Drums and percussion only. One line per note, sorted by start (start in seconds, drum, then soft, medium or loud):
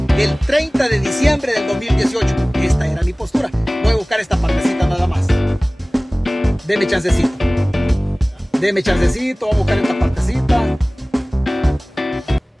0.09 kick loud
0.09 crash loud
0.27 snare soft
0.27 closed hi-hat soft
0.41 kick medium
0.41 closed hi-hat medium
0.59 snare soft
0.59 closed hi-hat medium
0.74 snare loud
0.92 closed hi-hat soft
1.07 snare soft
1.07 closed hi-hat medium
1.24 kick loud
1.24 snare soft
1.24 closed hi-hat medium
1.39 closed hi-hat medium
1.57 closed hi-hat soft
1.73 open hi-hat medium
1.90 kick medium
1.90 closed hi-hat medium
2.04 snare loud
2.21 kick loud
2.21 closed hi-hat soft
2.37 snare soft
2.37 closed hi-hat medium
2.54 closed hi-hat medium
2.70 kick loud
2.70 closed hi-hat medium
2.87 closed hi-hat soft
3.02 kick medium
3.02 closed hi-hat medium
3.20 closed hi-hat medium
3.35 snare loud
3.52 closed hi-hat soft
3.67 closed hi-hat medium
3.84 kick loud
3.84 snare soft
3.84 closed hi-hat medium
4.00 closed hi-hat loud
4.18 closed hi-hat soft
4.32 kick medium
4.32 snare soft
4.32 open hi-hat medium
4.50 snare soft
4.50 closed hi-hat medium
4.65 snare loud
4.82 kick loud
4.82 closed hi-hat soft
4.98 snare soft
4.98 closed hi-hat medium
5.15 snare soft
5.15 closed hi-hat medium
5.30 kick loud
5.30 closed hi-hat medium
5.47 snare soft
5.47 closed hi-hat soft
5.62 kick medium
5.62 closed hi-hat medium
5.79 snare soft
5.79 closed hi-hat medium
5.94 snare loud
6.12 closed hi-hat soft
6.28 snare soft
6.28 closed hi-hat medium
6.44 kick medium
6.44 snare soft
6.44 closed hi-hat medium
6.59 closed hi-hat loud
6.77 closed hi-hat soft
6.91 open hi-hat medium
7.08 kick medium
7.08 closed hi-hat medium
7.23 snare loud
7.41 kick medium
7.41 closed hi-hat soft
7.57 snare soft
7.57 closed hi-hat medium
7.73 closed hi-hat medium
7.89 kick loud
7.89 closed hi-hat medium
8.21 kick medium
8.21 closed hi-hat medium
8.39 closed hi-hat medium
8.54 snare loud
8.71 closed hi-hat soft
8.87 closed hi-hat medium
9.03 kick medium
9.03 snare soft
9.03 closed hi-hat medium
9.18 closed hi-hat medium
9.36 closed hi-hat soft
9.51 kick medium
9.51 snare soft
9.51 open hi-hat medium
9.69 snare soft
9.69 closed hi-hat medium
9.84 snare loud
10.01 kick loud
10.01 closed hi-hat soft
10.17 snare soft
10.17 closed hi-hat medium
10.34 snare soft
10.34 closed hi-hat medium
10.49 kick loud
10.49 closed hi-hat medium
10.66 snare soft
10.81 kick loud
10.81 closed hi-hat medium
10.98 snare soft
10.98 closed hi-hat medium
11.14 snare loud
11.32 closed hi-hat soft
11.47 snare soft
11.47 closed hi-hat medium
11.64 kick loud
11.64 snare soft
11.64 closed hi-hat medium
11.80 closed hi-hat loud
11.97 closed hi-hat soft
12.12 open hi-hat medium
12.29 kick medium
12.29 closed hi-hat medium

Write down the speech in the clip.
El 30 de diciembre del 2018. Esta era mi postura. Voy a buscar esta partecita nada más. Deme chancecito. Deme chancecito. Vamos a buscar esta partecita.